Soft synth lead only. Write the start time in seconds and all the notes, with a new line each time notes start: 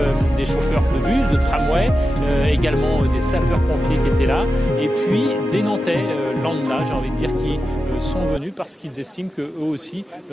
Already playing: D#5
0.48 A#4
0.76 C#5
1.05 F5
1.34 F5
1.89 D#5
2.72 G#4
3.00 C5
3.55 A#4
4.69 G#4
7.21 F#4
7.50 A#4
7.78 C#5
8.05 C#5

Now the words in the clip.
des chauffeurs de bus, de tramway, euh, également euh, des sapeurs-pompiers qui étaient là, et puis des Nantais euh, lambda, j'ai envie de dire, qui sont venus parce qu'ils estiment qu'eux aussi